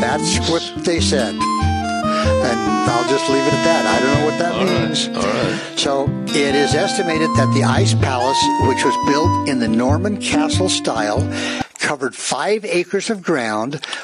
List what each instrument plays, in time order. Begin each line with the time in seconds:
Already playing: steel-string acoustic guitar F2 A3 D#4 F4, harmonica A4
0.12 steel-string acoustic guitar D#4
0.33 steel-string acoustic guitar F2 F4
0.76 steel-string acoustic guitar D#4
0.97 steel-string acoustic guitar F2 G3
1.19 steel-string acoustic guitar A3
1.40 steel-string acoustic guitar D#4, harmonica C6
1.61 steel-string acoustic guitar F2, harmonica G5
1.82 harmonica F5
2.03 steel-string acoustic guitar A3, harmonica D#5
2.24 steel-string acoustic guitar F2, harmonica C5
2.44 harmonica G4
2.66 steel-string acoustic guitar D#4, harmonica F#4
2.86 steel-string acoustic guitar C3 E4, harmonica F4
3.08 harmonica E4
3.30 steel-string acoustic guitar C4
3.51 steel-string acoustic guitar C3 A#3
3.93 steel-string acoustic guitar C4
4.14 steel-string acoustic guitar C3
4.56 steel-string acoustic guitar G3
4.67 steel-string acoustic guitar A#3
4.77 steel-string acoustic guitar C3
5.22 steel-string acoustic guitar C4
5.42 steel-string acoustic guitar C3 E4
5.85 steel-string acoustic guitar C4
6.06 steel-string acoustic guitar C3 G3
6.28 steel-string acoustic guitar A#3
6.50 steel-string acoustic guitar C4, harmonica G5
6.71 steel-string acoustic guitar C3, harmonica G5
7.13 steel-string acoustic guitar A#3, harmonica C6
7.35 steel-string acoustic guitar A#2
7.76 steel-string acoustic guitar A2
8.00 steel-string acoustic guitar G2 F4
8.20 harmonica A#5
8.42 steel-string acoustic guitar D4
8.61 steel-string acoustic guitar G2 B3
8.85 harmonica B5
9.03 steel-string acoustic guitar D4
9.24 steel-string acoustic guitar G2
9.67 steel-string acoustic guitar B3
9.89 steel-string acoustic guitar G2
10.32 steel-string acoustic guitar D4
10.53 steel-string acoustic guitar G2 F4
10.96 steel-string acoustic guitar D4
11.16 steel-string acoustic guitar G2 B3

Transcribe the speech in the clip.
That's what they said. And I'll just leave it at that. I don't know what that All right. means. All right. So it is estimated that the Ice Palace, which was built in the Norman castle style, covered five acres of ground,